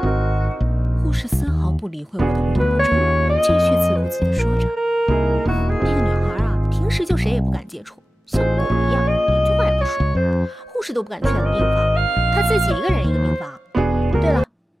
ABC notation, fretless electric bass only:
X:1
M:4/4
L:1/16
Q:"Swing 16ths" 1/4=83
K:Bbm
V:1 name="Fretless electric bass" clef=bass
A,,,3 B,,,4 C,, E,,2 z2 =E,,,2 =D,,2 | E,,3 F,,4 F,, B,,,2 z2 C,,2 =E,,,2 | F,,,3 A,,,4 B,,, C,,2 z4 =A,,,2 | B,,,3 C,,4 D,, F,,2 z4 =G,,,2 |
A,,,3 B,,,4 C,, E,,2 z2 =E,,,2 =D,,2 |]